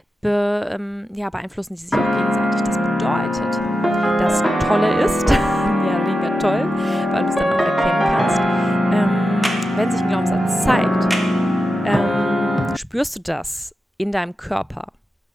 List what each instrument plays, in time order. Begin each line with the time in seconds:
1.92 analog synth pad A#2 C#3 F3 G#3 C5, grand piano C#3 G#3 A#3 C4
1.97 grand piano F4
3.84 grand piano G#3 F4
4.03 grand piano C4 G#4
4.26 grand piano D#4 C5
4.43 analog synth pad E2 E3 G#3 D4 F#4, grand piano E3 G#3 B3 D4 F#4
5.26 analog synth pad D#2 D#3 G3 C#4 F4, grand piano D#3 G3 A#3 C#4
5.31 grand piano G4
7.37 grand piano C#5
7.59 grand piano F4 C#5 D#5
7.78 grand piano C#4 A#4 F5
8.01 grand piano A#3 G4 G5
8.17 analog synth pad G#2 F#3 A#3 C4, grand piano C3 F#3 G#3 A#3 G#5
8.22 grand piano D#4
8.28 grand piano F4
9.44 clap
9.86 analog synth pad F4
10.68 grand piano C3 F#3 G#3 A#3 C#4
10.77 grand piano D#4
11.11 clap
11.92 analog synth pad C#2 F4, grand piano C#3 F3 G#3 C4, kick
11.97 grand piano F4
12.58 kick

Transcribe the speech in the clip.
be, ähm, ja, beeinflussen die sich auch gegenseitig. Das bedeutet, das Tolle ist, mehr oder weniger toll, weil du es dann auch erkennen kannst, ähm, wenn sich ein Glaubenssatz zeigt, ähm, spürst du das in deinem Körper